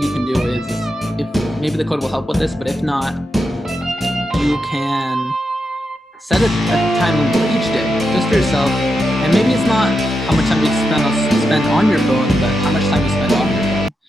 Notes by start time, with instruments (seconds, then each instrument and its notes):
Already playing: steel-string acoustic guitar D3, lead electric guitar D5
0.01 fingered electric bass G1, steel-string acoustic guitar A3 D4 F#4, closed hi-hat
0.34 fingered electric bass A1, steel-string acoustic guitar A2 E3 A3 C4 E4, lead electric guitar E5, kick, closed hi-hat
0.68 fingered electric bass A1, closed hi-hat
0.88 lead electric guitar D5
1.01 fingered electric bass A1, steel-string acoustic guitar E3 A3 C4 E4, closed hi-hat
1.33 fingered electric bass A1, steel-string acoustic guitar A2 E3 A3 C4 E4, kick, snare, closed hi-hat
1.67 fingered electric bass A1, closed hi-hat
2.00 fingered electric bass G1, steel-string acoustic guitar A3 C4 E4, closed hi-hat
2.33 fingered electric bass F1, steel-string acoustic guitar F3 A3 C4 F4, kick, closed hi-hat
2.67 fingered electric bass F1, closed hi-hat
3.00 fingered electric bass F1, steel-string acoustic guitar F3 A3 C4 F4, closed hi-hat
3.34 fingered electric bass F1, steel-string acoustic guitar F3 A3 C4 F4, kick, snare, closed hi-hat
3.65 fingered electric bass F1, lead electric guitar E5, closed hi-hat
3.82 lead electric guitar F5
3.99 fingered electric bass B1, steel-string acoustic guitar C4 F4, lead electric guitar F5, closed hi-hat
4.04 steel-string acoustic guitar A3
4.31 lead electric guitar C5, kick, crash
6.32 fingered electric bass A1, distorted electric guitar A2 E3 A3, kick, crash
6.66 lead electric guitar F4, ride
7.00 fingered electric bass A1, lead electric guitar E4, ride
7.32 fingered electric bass E2, distorted electric guitar A2 E3 A3, snare, ride
7.66 fingered electric bass D2, ride
8.00 lead electric guitar C4, ride
8.31 fingered electric bass C2, distorted electric guitar C3 G3 C4, kick, ride
8.66 fingered electric bass C2, ride
8.99 fingered electric bass C2, lead electric guitar D4, ride
9.31 fingered electric bass A1, distorted electric guitar C3 G3 C4, lead electric guitar E4, snare, ride
9.65 fingered electric bass C2, ride
9.98 fingered electric bass C2, ride
10.30 fingered electric bass D2, distorted electric guitar D3 A3 D4, kick, crash
10.65 lead electric guitar E4, ride
10.97 fingered electric bass D2, lead electric guitar D4, ride
11.29 fingered electric bass A2, distorted electric guitar D3 A3 D4, snare, ride
11.64 fingered electric bass A1, ride
11.96 lead electric guitar B3, ride
12.28 fingered electric bass G1, distorted electric guitar G2 D3 G3, kick, ride
12.62 fingered electric bass G1, ride
12.95 fingered electric bass G1, lead electric guitar D4, kick, ride
13.28 fingered electric bass F1, distorted electric guitar G2 D3 G3, lead electric guitar E4, snare, ride
13.62 fingered electric bass G1, ride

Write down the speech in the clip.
you can do is maybe the code will help with this, but if not, you can set a, a time limit for each day just for yourself and maybe it's not how much time you spend on spend on your phone, but how much time you spend off your phone.